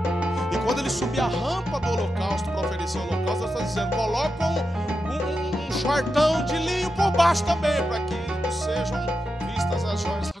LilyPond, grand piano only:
\new Staff \with { instrumentName = "Grand piano" } { \time 4/4 \key ees \dorian \tempo 4 = 186 <f f' f''>4 <c' c'' c'''>8 <a a' a''>4 <f f' f''>8 <a a' a''>8 <f f' f''>8 | r8 <bes bes' bes''>4 <f' f'' f'''>8 <bes bes' bes''>8 <aes aes' aes''>4 <ees' ees'' ees'''>8 | <ges ges' ges''>4 <bes bes' bes''>8 <ges ges' ges''>4 <ees' ees'' ees'''>4 <f' f'' f'''>8~ | <f' f'' f'''>8 <bes bes' bes''>4 <f' f'' f'''>8 <bes bes' bes''>8 <aes aes' aes''>4 <ees' ees'' ees'''>8 |
<ges ges' ges''>4 <bes bes' bes''>8 <ges ges' ges''>4 <ees' ees'' ees'''>4 <f' f'' f'''>8~ | <f' f'' f'''>8 <bes bes' bes''>4 <f' f'' f'''>8 <bes bes' bes''>8 <aes aes' aes''>4 <ees' ees'' ees'''>8 | <ges ges' ges''>4 <bes bes' bes''>8 <ges ges' ges''>4 <ees' ees'' ees'''>4 <f' f'' f'''>8~ | <f' f'' f'''>8 <bes bes' bes''>4 <f' f'' f'''>8 <bes bes' bes''>8 <aes aes' aes''>4 <ees' ees'' ees'''>8 | }